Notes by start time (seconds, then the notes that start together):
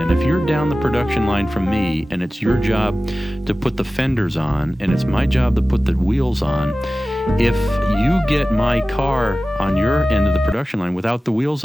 Already playing: B4
0.08 D2 D3 G#3 C4 F4
0.14 C5
0.44 A#4
0.72 G#4
1.06 G4
1.34 F4
1.66 C4
2.11 muted upright bass stroke
2.45 G1 G3 B3 F4
2.50 G#4
4.08 G#1
4.49 B1
4.88 C2 G3
4.92 A#3 D#4
6.46 D5
6.73 C5
7.06 A4
7.27 G1 G3 A#3 D#4
7.38 A#4
7.68 D5
7.94 F5
8.24 D5
8.55 D#5
8.83 G4
9.10 A#4
9.44 D5
9.69 C#2
9.74 D#5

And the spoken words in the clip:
And if you're down the production line from me and it's your job to put the fenders on and it's my job to put the wheels on, if you get my car on your end of the production line without the wheels